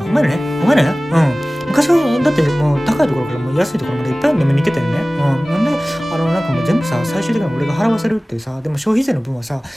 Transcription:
0.00 0.12 G3 medium
0.00 0.12 G4 medium
0.00 0.86 C5 medium
0.06 2.20 D3 medium
0.06 1.14 A4 medium
0.33 1.13 F4 soft
0.61 1.66 C4 medium
0.87 1.40 A4 medium
1.13 1.93 F4 medium
1.13 1.66 C5 medium
1.41 3.01 A4 medium
1.66 2.74 C4 medium
1.66 1.94 C5 medium
1.93 2.46 F4 medium
1.93 2.21 D5 medium
2.19 4.38 D3 medium
2.19 2.48 C5 loud
2.47 3.28 F4 medium
2.47 2.60 B4 medium
2.75 3.82 C4 medium
2.75 3.01 A4 medium
3.02 3.55 A4 medium
3.02 3.53 A4 medium
3.29 4.10 F4 medium
3.56 4.43 A4 medium
3.83 4.43 C4 medium
3.83 4.35 A4 medium
4.11 4.44 F4 medium
4.38 6.54 E3 medium
4.38 5.42 B4 medium
4.65 5.45 E4 medium
4.93 5.98 D4 medium
5.19 5.72 B4 medium
5.45 6.26 E4 medium
5.45 5.97 D5 loud
5.73 7.34 B4 medium
6.00 7.07 D4 medium
6.00 6.28 D5 loud
6.26 6.80 E4 medium
6.26 6.55 E5 medium
6.54 8.12 E3 medium
6.54 6.80 D5 loud
6.81 7.62 E4 medium
6.81 7.09 C5 medium
7.08 8.12 D4 soft
7.08 7.34 B4 medium
7.35 7.89 B4 medium
7.35 8.12 B4 medium
7.62 8.12 E4 medium
7.89 8.02 A4 medium

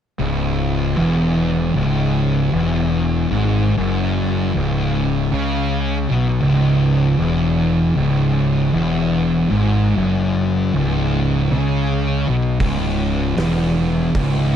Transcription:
0.19 0.94 C#1 medium
0.19 0.96 C#2 loud
0.97 1.72 E1 medium
0.97 1.74 E2 loud
1.75 2.49 C#1 medium
1.75 2.52 C#2 medium
2.53 3.27 E1 loud
2.53 3.30 E2 loud
3.30 3.74 G#1 medium
3.30 3.76 G#2 loud
3.77 4.51 F#1 medium
3.77 4.54 F#2 loud
4.56 5.29 C#1 loud
4.56 5.32 C#2 loud
5.33 6.06 C#2 loud
5.33 6.09 C#3 loud
6.10 6.40 B1 medium
6.10 6.41 B2 loud
6.42 7.15 C#1 loud
6.42 7.18 C#2 loud
7.19 7.92 E1 medium
7.19 7.96 E2 loud
7.96 8.70 C#1 medium
7.96 8.73 C#2 loud
8.73 9.47 E1 medium
8.73 9.50 E2 loud
9.51 9.94 G#1 medium
9.51 9.96 G#2 loud
9.97 10.71 F#1 loud
9.97 10.73 F#2 loud
10.75 11.48 C#1 loud
10.75 11.51 C#2 medium
11.52 12.25 C#2 medium
11.52 12.28 C#3 medium
12.28 12.58 B1 medium
12.28 12.59 B2 loud
12.59 13.34 C#1 medium
12.59 13.36 C#2 loud
12.59 kick medium
12.59 open hi-hat soft
13.37 14.11 E1 medium
13.37 14.14 E2 loud
13.37 snare loud
13.37 open hi-hat medium
14.14 14.55 C#1 loud
14.14 14.55 C#2 loud
14.14 kick loud
14.14 open hi-hat medium

